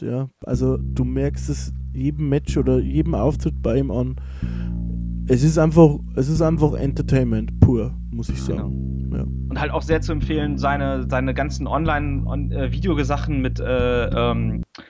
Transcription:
fretless electric bass
0.54 C2
2.48 C2
4.42 A#1
6.35 A#1
8.29 C2
9.91 G1
10.22 C2
11.85 F1
12.18 A#1
13.79 F1
14.12 A#1

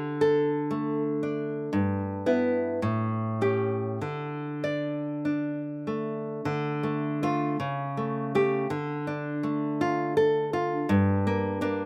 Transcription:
nylon-string guitar
Already playing: D3
0.21 A4
0.71 A3
1.23 D4
1.73 G2
2.26 B3 E4
2.82 A2
3.41 C#4 G4
4.01 D3
4.64 D5
5.25 D4
5.87 A3
6.45 D3
6.83 A3
7.23 A3 F4
7.60 C#3
7.97 A3
8.35 A3 G4
8.70 D3
9.07 D4
9.43 A3
9.81 F4
10.17 A4
10.53 F4
10.89 G2
11.27 A#3
11.61 A#3 D4

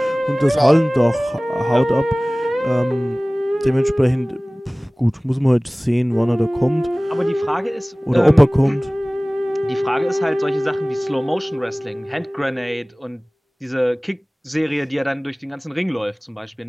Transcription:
horsehead fiddle
Already playing: C5
0.38 D5
0.73 C5
1.14 D5
1.37 A#4
2.43 C5
2.90 G4
3.49 G#4
3.65 G4
3.83 G#4
3.99 G4
6.12 G4
6.20 F4
6.97 G4
7.97 G4

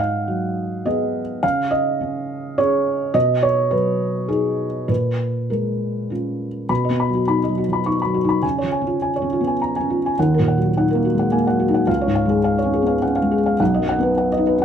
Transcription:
felt piano
Already playing: G#2 D#5 F5
0.28 F#3
0.85 B3 G#4 D#5
1.43 C#3 F5
1.71 D#5
2.01 C#4
2.58 C#4 G#4 C#5
3.14 B2 D#5
3.43 C#5
3.71 F#3 B4
4.28 D#4 G#4
4.88 A#2 B4
5.50 G#3 A#4
6.10 C#4 F4
6.69 B2 B5
6.84 D#5
6.90 B3
7.00 B5
7.09 F#3
7.15 F#4
7.28 D#4 B5
7.44 D#5
7.49 F#3
7.58 F#4
7.68 F3
7.73 B5
7.86 D#4 C#6
8.02 B5
8.06 F#3
8.14 F#4
8.25 D#4
8.29 B5
8.43 C#3 G#5
8.58 C#5
8.63 F3
8.72 G#5
8.81 C#4
8.87 F4
9.02 G#5
9.16 C#5
9.22 C#4
9.33 F4
9.41 B3
9.47 G#5
9.62 A#5
9.76 G#5
9.80 C#4
9.90 F4
10.06 G#5
10.19 D#2 F#5
10.34 A#4
10.39 A#2
10.48 F#5
10.58 F#3
10.63 F#4
10.77 D#4 F#5
10.91 A#4
10.95 A#3
11.05 F#4
11.15 G#3
11.19 F#5
11.32 A#3 G#5
11.47 F#3 F#5
11.59 F#4
11.69 D#4
11.74 F#5
11.87 C#2 F5
12.01 C#5
12.06 G#2
12.15 F5
12.25 G#3 G#4
12.44 F5
12.58 C#5
12.64 C#4
12.74 G#4
12.82 B3
12.87 F5
13.02 C#4 F#5
13.16 F5
13.22 G#3
13.31 G#4
13.46 F5
13.60 B1 F#5
13.74 D#5
13.79 F#2
13.89 F#5
13.99 B3 B4
14.18 F#5
14.32 D#5
14.37 D#4
14.47 B4
14.58 C#4

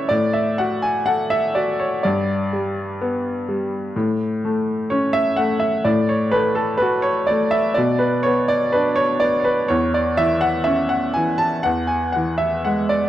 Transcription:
grand piano
Already playing: A2 C#4 E4 B4 C#5 D5 E5
0.09 A2 D5
0.33 E5
0.58 F#4 F#5
0.82 G#5
1.06 A4 F#5
1.30 E5
1.55 F#4 D5
1.80 C#5
2.03 G2 D5
2.53 G3
3.01 B3
3.48 G3
3.96 A2
4.45 A3
4.90 C#4 C#5
5.13 E5
5.36 A3 F#5
5.60 E5
5.84 A2 D5
6.09 C#5
6.31 A3 B4
6.55 A4
6.77 B4
6.82 F#4
7.02 C#5
7.27 A3 D5
7.51 E5
7.74 B2 D5
7.99 B4
8.23 B3 C#5
8.48 D5
8.72 D4 B4
8.96 C#5
9.20 B3 D5
9.40 C#5
9.44 B4
9.68 E2 C#5
9.94 D5
10.17 E3 E5
10.41 F#5
10.64 C#4 E5
10.89 F#5
11.14 E3 G#5
11.38 A5
11.63 E2 F#5
11.87 G#5
12.12 E3 F#5
12.38 E5
12.65 G#3 F#5
12.89 D5

